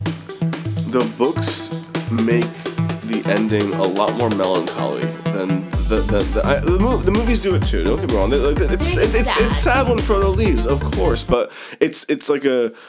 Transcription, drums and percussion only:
0.06 kick loud
0.06 snare medium
0.06 closed hi-hat medium
0.18 closed hi-hat soft
0.29 open hi-hat loud
0.42 closed hi-hat soft
0.53 kick loud
0.53 snare medium
0.53 closed hi-hat medium
0.65 mid tom loud
0.65 open hi-hat medium
0.77 open hi-hat loud
0.89 closed hi-hat soft
1.00 kick loud
1.00 snare medium
1.00 closed hi-hat medium
1.13 closed hi-hat soft
1.24 open hi-hat loud
1.36 closed hi-hat soft
1.36 mid tom loud
1.47 kick loud
1.47 snare medium
1.47 closed hi-hat medium
1.60 closed hi-hat soft
1.71 open hi-hat loud
1.83 closed hi-hat soft
1.95 kick loud
1.95 snare medium
1.95 closed hi-hat medium
2.07 closed hi-hat soft
2.07 mid tom loud
2.18 snare medium
2.18 open hi-hat loud
2.31 closed hi-hat soft
2.42 kick loud
2.42 snare medium
2.42 closed hi-hat medium
2.54 closed hi-hat soft
2.66 snare medium
2.66 open hi-hat loud
2.78 closed hi-hat soft
2.78 mid tom loud
2.89 kick loud
2.89 snare medium
2.89 closed hi-hat medium
3.02 open hi-hat medium
3.13 snare medium
3.13 open hi-hat loud
3.25 closed hi-hat soft
3.37 kick loud
3.37 snare medium
3.37 closed hi-hat medium
3.49 closed hi-hat soft
3.49 mid tom loud
3.60 snare medium
3.60 open hi-hat loud
3.73 closed hi-hat soft
3.84 kick loud
3.84 snare loud
3.84 closed hi-hat medium
3.96 snare medium
3.96 closed hi-hat soft
4.08 snare loud
4.08 open hi-hat loud
4.20 snare medium
4.20 closed hi-hat soft
4.20 mid tom loud
4.31 kick loud
4.31 snare loud
4.31 closed hi-hat medium
4.44 snare medium
4.44 open hi-hat medium
4.55 snare loud
4.55 open hi-hat loud
4.67 snare medium
4.67 closed hi-hat soft
5.73 kick loud
5.73 closed hi-hat medium
5.73 crash loud
5.85 closed hi-hat soft
5.97 open hi-hat loud
6.09 cross-stick medium
6.09 closed hi-hat soft
6.09 mid tom loud
6.20 kick loud
6.20 snare loud
6.20 closed hi-hat medium
6.32 closed hi-hat soft
6.44 open hi-hat loud
6.56 closed hi-hat soft
6.67 kick loud
6.67 cross-stick soft
6.67 closed hi-hat medium
6.80 closed hi-hat soft
6.80 mid tom loud
6.91 open hi-hat loud
7.03 closed hi-hat soft
7.15 kick loud
7.15 snare loud
7.15 closed hi-hat medium
7.27 cross-stick medium
7.27 closed hi-hat soft
7.38 open hi-hat loud
7.51 closed hi-hat soft
7.51 mid tom medium
7.62 kick loud
7.62 closed hi-hat medium
7.74 closed hi-hat soft
7.86 cross-stick medium
7.86 open hi-hat loud
7.98 closed hi-hat soft
8.09 kick loud
8.09 snare loud
8.09 closed hi-hat medium
8.21 mid tom medium
8.21 open hi-hat medium
8.33 snare soft
8.33 open hi-hat loud
8.45 cross-stick medium
8.45 closed hi-hat soft
8.56 kick loud
8.56 closed hi-hat medium
8.69 closed hi-hat soft
8.80 open hi-hat loud
8.92 closed hi-hat soft
8.92 mid tom medium
9.04 kick loud
9.04 cross-stick medium
9.04 snare loud
9.04 closed hi-hat medium
9.16 closed hi-hat soft
9.27 open hi-hat loud
9.39 closed hi-hat soft
9.51 kick loud
9.51 closed hi-hat medium
9.63 cross-stick medium
9.63 closed hi-hat soft
9.63 mid tom medium
9.74 open hi-hat loud
9.87 closed hi-hat soft
9.98 kick loud
9.98 snare loud
9.98 closed hi-hat medium
10.10 closed hi-hat soft
10.22 cross-stick medium
10.22 open hi-hat loud
10.34 closed hi-hat soft
10.34 mid tom medium
10.45 kick loud
10.45 closed hi-hat soft
10.57 closed hi-hat soft
10.69 open hi-hat loud
10.81 cross-stick medium
10.81 closed hi-hat soft
10.93 kick loud
10.93 snare loud
10.93 closed hi-hat medium
11.05 closed hi-hat soft
11.05 mid tom medium
11.16 open hi-hat loud
11.28 closed hi-hat soft

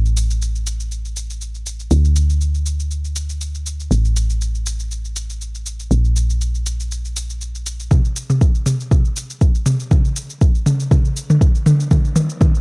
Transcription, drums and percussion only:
0.05 shaker soft
0.17 shaker medium
0.30 shaker soft
0.42 shaker soft
0.55 shaker soft
0.67 shaker medium
0.80 shaker soft
0.91 shaker soft
1.05 shaker soft
1.16 shaker medium
1.30 shaker soft
1.41 shaker soft
1.55 shaker soft
1.66 shaker medium
1.80 shaker soft
1.91 shaker soft
2.05 shaker soft
2.16 shaker medium
2.30 shaker soft
2.41 shaker soft
2.55 shaker soft
2.66 shaker medium
2.80 shaker soft
2.91 shaker soft
3.05 shaker soft
3.16 shaker medium
3.30 shaker soft
3.41 shaker soft
3.55 shaker soft
3.66 shaker medium
3.80 shaker soft
3.91 shaker soft
4.05 shaker soft
4.16 shaker medium
4.30 shaker soft
4.41 shaker soft
4.55 shaker soft
4.66 shaker medium
4.80 shaker soft
4.91 shaker soft
5.05 shaker soft
5.16 shaker medium
5.30 shaker soft
5.41 shaker soft
5.55 shaker soft
5.66 shaker medium
5.80 shaker soft
5.91 shaker soft
6.05 shaker soft
6.16 shaker medium
6.30 shaker soft
6.41 shaker soft
6.55 shaker soft
6.66 shaker medium
6.80 shaker soft
6.91 shaker soft
7.05 shaker soft
7.17 shaker medium
7.30 shaker soft
7.41 shaker soft
7.55 shaker soft
7.66 shaker medium
7.80 shaker soft
7.91 kick loud
7.91 mid tom soft
7.91 shaker soft
8.05 shaker soft
8.16 shaker medium
8.30 mid tom soft
8.30 shaker soft
8.41 kick loud
8.41 shaker soft
8.55 shaker soft
8.66 mid tom soft
8.66 shaker medium
8.80 shaker soft
8.91 kick loud
8.91 mid tom soft
8.91 shaker soft
9.05 shaker soft
9.16 shaker medium
9.30 shaker soft
9.41 kick loud
9.41 shaker medium
9.55 shaker soft
9.66 mid tom medium
9.66 shaker medium
9.80 shaker soft
9.91 kick loud
9.91 mid tom medium
9.91 shaker medium
10.05 shaker soft
10.16 shaker medium
10.30 shaker soft
10.41 kick loud
10.41 shaker medium
10.55 shaker soft
10.66 mid tom medium
10.66 shaker medium
10.80 shaker soft
10.91 kick loud
10.91 mid tom medium
10.91 shaker medium
11.05 shaker soft
11.16 shaker medium
11.30 mid tom medium
11.30 shaker soft
11.41 kick loud
11.41 shaker medium
11.55 shaker soft
11.66 mid tom medium
11.66 shaker medium
11.80 shaker soft
11.91 kick loud
11.91 mid tom medium
11.91 shaker medium
12.05 shaker soft
12.16 mid tom medium
12.16 shaker medium
12.29 shaker soft
12.41 kick loud
12.41 mid tom medium
12.41 shaker medium
12.55 shaker soft

